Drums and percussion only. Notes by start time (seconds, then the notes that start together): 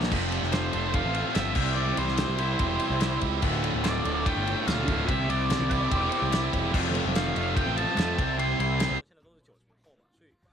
0.03 snare
0.12 kick, crash
0.32 ride
0.43 snare
0.53 snare, clap, ride
0.73 ride
0.94 kick, ride
1.15 ride
1.35 snare, clap, ride
1.55 kick, crash
1.97 ride
2.08 snare
2.17 snare, clap, ride
2.38 ride
2.59 kick, ride
2.80 ride
3.01 snare, clap, ride
3.21 kick, ride
3.42 kick, crash
3.64 ride
3.84 snare, clap, ride
4.05 ride
4.26 kick, ride
4.47 ride
4.68 snare, clap, ride
4.88 kick, ride
5.08 kick, ride
5.30 ride
5.50 snare, clap, ride
5.71 kick, ride
5.91 kick, ride
6.12 ride
6.33 snare, clap, ride
6.53 kick, ride
6.74 kick, crash
6.95 ride
7.15 snare, clap, ride
7.36 ride
7.57 kick, ride
7.77 ride
7.97 snare, clap, ride
8.19 kick, ride
8.39 ride
8.60 ride
8.80 snare, clap, ride